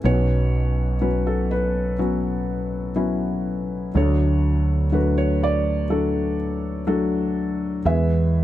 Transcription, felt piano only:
0.04 B1 B2 F#3 B3 C#4 F#4 B4 C#5
1.01 F#3 B3 C#4 B4
1.27 A4
1.51 B4
1.99 F#3 B3 C#4 B4
2.96 F#3 B3 C#4 E4
3.94 D2 D3 F#3 A3 D4 A4 C#5
3.99 F#4
4.92 F#3 A3 D4 F#4 B4
5.18 C#5
5.43 D5
5.90 F#3 A3 D4 A4
6.87 F#3 A3 D4 A4
7.85 E2 E3 G#3 B3 E4 G#4 B4 E5

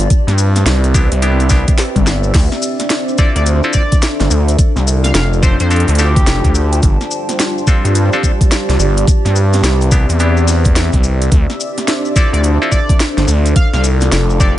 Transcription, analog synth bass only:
0.27 G2
0.66 C2
1.12 C2
1.96 G1
2.34 D2
3.36 D2
4.20 G1
4.30 D2
4.76 C2
5.14 F1
5.60 F2
5.88 D2
6.27 F1
6.44 D2
6.83 G1
7.85 G2
8.69 C2
8.79 G1
9.25 G2
9.63 C2
10.09 E2
10.93 C2
11.32 D2
12.33 D2
13.17 G1
13.28 D2
13.74 C2
14.12 F1

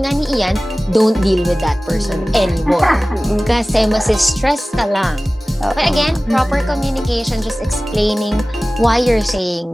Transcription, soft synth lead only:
0.33 C5
0.48 C5
0.55 D5
0.93 C5
1.00 C5
1.45 G#5
2.72 F5
2.94 G#5
3.91 D#5
4.06 D#5
6.30 D5
6.52 F5
7.50 C5
7.64 C5
7.72 D5
8.09 C5
8.17 C5
8.61 G#5

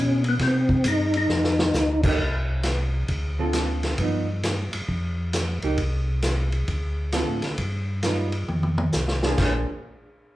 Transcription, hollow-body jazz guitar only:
2.04 A#3 D#4 G4
3.39 D3 C4 F4 A4
4.00 F3 B3 D#4
5.63 A#3 D#4 G4
7.13 D3 C4 F4 A4
8.04 G3 D#4 F4 B4
9.24 A#3 D4 G#4 C5
9.40 A#3 D4 G#4 C5

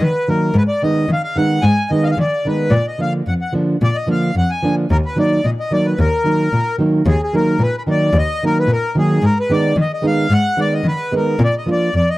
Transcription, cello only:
0.00 D#3
0.54 G#2
1.08 D#3
1.63 G#2
2.17 D#3
2.71 A#2
3.27 F2
3.82 A#2
4.35 F2
4.91 D#2
5.44 A#2
5.99 D#2
6.53 A#2
7.06 D#2
7.59 A#2
8.13 D#2
8.67 A#2
9.22 G#2
9.76 D#3
10.30 G#2
10.84 D#3
11.39 A#2
11.94 F2

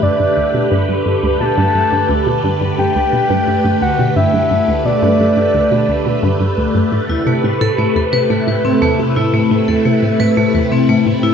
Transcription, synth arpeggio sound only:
0.03 G2
0.20 G2
0.37 D2
0.54 B2
0.71 G2
0.89 G2
1.06 G2
1.23 D2
1.40 B2
1.58 G2
1.75 G2
1.92 G2
2.09 D2
2.27 B2
2.44 G2
2.61 G2
2.78 G2
2.96 D2
3.13 B2
3.30 G2
3.47 G2
3.65 G2
3.82 D2
3.99 B2
4.16 G2
4.34 G2
4.51 G2
4.68 D2
4.85 B2
5.02 G2
5.20 G2
5.37 G2
5.54 D2
5.71 B2
5.89 D2
6.06 B2
6.23 G2
6.40 G2
6.58 D2
6.75 G2
6.92 A2
7.09 E2
7.26 C3
7.44 A2
7.61 A2
7.78 A2
7.96 E2
8.13 C3
8.30 A2
8.47 A2
8.65 A2
8.82 E2
8.99 C3
9.16 A2
9.34 A2
9.51 A2
9.68 E2
9.85 C3
10.03 A2
10.20 A2
10.37 A2
10.54 E2
10.72 C3
10.89 A2
11.06 A2
11.23 A2

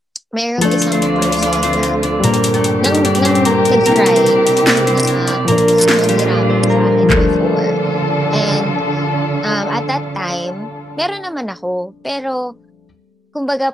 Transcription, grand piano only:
0.58 F3 A3
0.65 D4
2.20 A#2 G3
2.27 D4
3.82 G3 C4
3.89 E4
5.45 A#2 F3
5.52 D4
7.03 F3
7.10 A3
7.17 D4

